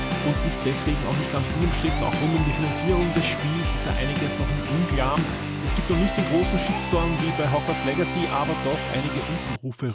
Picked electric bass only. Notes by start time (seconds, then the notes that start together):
0.10 C2
0.35 C2
0.61 C2
0.86 C2
1.11 C2
1.37 C2
1.62 G1
1.88 G1
2.12 G1
2.38 G1
2.62 G1
2.89 G1
3.13 G1
3.39 G1
3.65 G1
3.90 G1
4.15 G1
4.40 G1
4.65 G1
4.91 G1
5.15 G1
5.41 G1
5.67 C2
5.92 C2
6.17 C2
6.42 C2
6.68 C2
6.93 C2
7.18 C2
7.43 C2
7.69 C2
7.94 C2
8.19 C2
8.44 C2
8.70 C2
8.95 C2
9.21 C2
9.46 C2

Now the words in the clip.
und ist deswegen auch nicht ganz unumstritten. Auch rund um die Finanzierung des Spiels ist da einiges noch im Unklaren. Es gibt noch nicht den großen Shitstorm wie bei Hogwarts Legacy, aber doch einige Unkenrufe